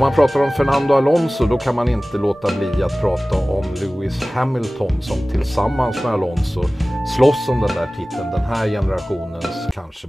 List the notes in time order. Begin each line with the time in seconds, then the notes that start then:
Already playing: G1 D3 G3 F4 A4 A#4 D5 G5
0.15 cross-stick
0.28 closed hi-hat
0.57 A1
0.72 cross-stick, closed hi-hat
1.15 A#3 F4 A4 E5, closed hi-hat
1.41 kick, closed hi-hat
1.56 C#5
1.60 D5, closed hi-hat
1.87 kick
2.02 closed hi-hat
2.46 A#3 F4 A4 D5, cross-stick, closed hi-hat
2.73 A#1, kick
2.89 A#1 D#5, cross-stick, closed hi-hat
3.16 cross-stick, closed hi-hat
3.31 C2 C3 C4 D#4, kick, closed hi-hat
3.36 A#4 D#5
3.62 cross-stick
3.76 closed hi-hat
4.05 A#1
4.20 cross-stick, closed hi-hat
4.63 D#4 G4 A#4, closed hi-hat
4.89 kick
5.04 B2 B3 D#4, closed hi-hat
5.09 B1 A4 C#5
5.34 kick
5.51 F#5, closed hi-hat
5.94 C#4 D#4 A4, cross-stick, closed hi-hat
6.37 G#1, kick, closed hi-hat
6.63 kick, cross-stick, closed hi-hat
6.78 A#1 A#2 A#3 D4 A5, kick, closed hi-hat
6.84 A4 C5
7.10 cross-stick
7.23 closed hi-hat
7.52 C2
7.67 cross-stick, closed hi-hat
8.10 D4 F4 A4 F5, closed hi-hat
8.37 kick
8.55 E5, closed hi-hat
8.82 kick
8.98 closed hi-hat
9.41 A#2 A#3 D4 F4 A4 C5 F5, cross-stick, closed hi-hat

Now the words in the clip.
man pratar om Fernando Alonso då kan man inte låta bli att prata om Lewis Hamilton som tillsammans med Alonso slåss om den där titeln. Den här generationens kanske